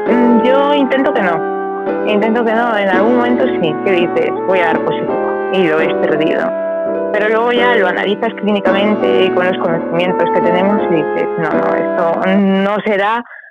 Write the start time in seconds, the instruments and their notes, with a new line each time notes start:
0.06 upright piano G3 D4 E4 B4, flugelhorn A4
0.79 flugelhorn G4
1.14 upright piano G3 D4 E4 F#5
1.86 upright piano G3 D4 E4 B4
2.23 upright piano A5
2.48 upright piano G5
2.57 upright piano E5
2.93 upright piano B2 A3 C#4 E4 C#5
3.01 upright piano D4
3.29 flugelhorn F#4
4.00 upright piano B2 A3 D4 E4 C#5
4.36 flugelhorn A4
4.73 upright piano B2 A3 D4 E4 C#5
5.08 upright piano G#3 D#4 F4 C5, flugelhorn G4
5.78 upright piano G3 D4 E4 B4, flugelhorn F#4
6.16 flugelhorn E4
6.86 upright piano G3 D4 E4 A#4
6.95 upright piano B4
7.56 upright piano G3 D4 E4 B4
8.66 upright piano B2 A3 D4 E4 C#5
9.00 flugelhorn F#4
9.71 upright piano B2 A3 D4 E4 C5
9.80 upright piano C#5
10.08 flugelhorn A4
10.41 upright piano B2 A3 D4 E4 E5
10.76 upright piano G#3 D#4 F4 C5, flugelhorn G#4
11.51 upright piano G3 D4 E4 B4, flugelhorn E4
12.22 flugelhorn E4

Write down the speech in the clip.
Mm, yo intento que no. Intento que no, en algún momento sí, que dices, voy a dar positivo y lo he perdido. Pero luego ya lo analizas clínicamente y con los conocimientos que tenemos y dices, no, no, esto no será